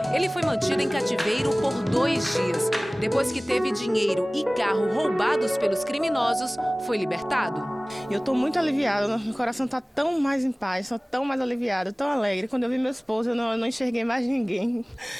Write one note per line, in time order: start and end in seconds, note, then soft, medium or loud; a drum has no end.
0.00 0.23 F#1 loud
0.00 0.39 C#3 medium
0.00 0.39 A3 medium
0.00 0.39 F#4 medium
0.04 0.40 F#5 medium
0.04 closed hi-hat medium
0.23 closed hi-hat medium
0.42 0.61 E1 loud
0.42 3.47 B2 medium
0.42 3.47 G#3 medium
0.42 3.47 E4 medium
0.42 0.57 E5 loud
0.42 kick loud
0.42 closed hi-hat medium
0.62 1.08 B1 loud
0.62 0.77 F#4 medium
0.62 kick medium
0.62 closed hi-hat medium
0.71 cross-stick loud
0.81 0.96 G#4 medium
0.81 closed hi-hat medium
0.91 cross-stick medium
1.00 1.36 B4 medium
1.00 closed hi-hat medium
1.19 clap loud
1.19 closed hi-hat medium
1.39 1.57 E1 loud
1.39 1.54 A4 medium
1.39 kick loud
1.39 closed hi-hat soft
1.45 closed hi-hat medium
1.51 closed hi-hat medium
1.58 1.86 B1 loud
1.58 1.94 G#4 medium
1.58 closed hi-hat soft
1.64 closed hi-hat medium
1.71 closed hi-hat medium
1.87 1.96 E2 loud
1.87 kick loud
1.95 2.15 E1 loud
1.95 2.10 E4 medium
1.95 closed hi-hat medium
2.15 2.89 E1 loud
2.15 2.30 G#4 medium
2.15 kick medium
2.15 closed hi-hat medium
2.25 clap medium
2.35 2.50 B4 medium
2.35 closed hi-hat medium
2.54 2.69 A4 medium
2.54 cross-stick medium
2.54 closed hi-hat medium
2.73 3.00 G#4 medium
2.73 clap loud
2.73 closed hi-hat medium
2.83 cross-stick loud
2.93 3.11 E1 loud
2.93 kick loud
3.03 3.10 A4 medium
3.12 3.49 E2 loud
3.12 3.27 B4 medium
3.12 closed hi-hat medium
3.31 open hi-hat medium
3.50 6.55 C#3 medium
3.50 6.55 A3 medium
3.50 6.55 F#4 loud
3.50 3.65 F#4 medium
3.70 3.84 G#4 medium
3.88 4.03 A4 medium
4.08 4.44 C#5 medium
4.46 4.61 B4 medium
4.66 5.02 A4 medium
5.04 5.19 F#4 medium
5.23 5.38 A4 medium
5.42 5.57 C#5 medium
5.62 5.98 D5 medium
6.01 6.15 E5 medium
6.20 6.56 F#5 medium
6.58 10.42 C#3 medium
6.58 10.42 A3 medium
6.58 10.42 F#4 medium
6.58 7.69 F#5 medium